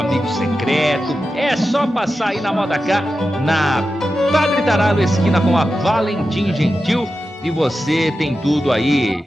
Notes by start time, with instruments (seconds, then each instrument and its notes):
Already playing: violin D4
0.09 cello G2, viola B3, violin B4
0.23 violin A4
0.36 cello G2, violin G4 B4
0.64 cello C3, viola C4, violin F#4 E5
0.93 cello C3, violin E5
1.07 violin E4
1.21 cello D3, viola B3, violin D4 G5
1.50 cello D3, violin G5
1.78 cello D3, violin F#5
2.06 cello D3, violin F#5
2.35 cello B2, viola D4, violin F#4 D5
2.51 violin E4
2.64 cello B2, violin F#4 D5
2.91 cello G2, violin G4 B4
3.05 violin A4
3.18 cello G2, violin B4
3.33 violin G4
3.46 cello G2, viola E4, violin A4 C#5
3.61 violin G4
3.73 cello G2, violin A4 C#5
4.01 cello F#2, viola D4, violin B4 D5
4.15 violin C#5
4.28 cello F#2, violin D5
4.56 cello G2, viola B3, violin D4 B4
4.72 violin C#4
4.85 violin D4
5.01 violin F#4
5.12 viola C#4, violin E4
5.41 viola B3
5.70 cello A2, viola A3, violin F#4 D5
6.00 violin C#5
6.11 violin D5
6.28 violin E5
6.84 cello F#2, violin F#4 F#5, viola B4
7.12 viola A4
7.41 cello F#2, violin F#4 F#5
7.67 cello B2, violin B4 B5
7.96 cello A2, viola G4, violin A4 A5
8.24 cello D2, violin D4 D5
8.33 cello E2, violin E4 E5
8.52 cello F#2, violin F#4 F#5, viola A4
9.07 cello B2, violin B4, viola B4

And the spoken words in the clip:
amigo secreto. É só passar aí na Moda K, na Padre Taralo, esquina com a Valentim Gentil. E você tem tudo aí,